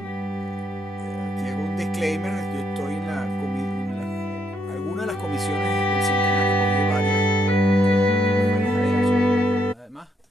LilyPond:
<<
  \new Staff \with { instrumentName = "Cello" } { \time 4/4 \key g \major \tempo 4 = 50 g'2. e'8 fis'8 | g'4. a'8 b'4 a'4 | }
  \new Staff \with { instrumentName = "Cello" } { \time 4/4 \key g \major b1 | b2 b2 | }
  \new Staff \with { instrumentName = "Cello" } { \clef bass \time 4/4 \key g \major g1 | r2 g8 a8 b4 | }
  \new Staff \with { instrumentName = "Cello" } { \clef bass \time 4/4 \key g \major g,1 | g,1 | }
>>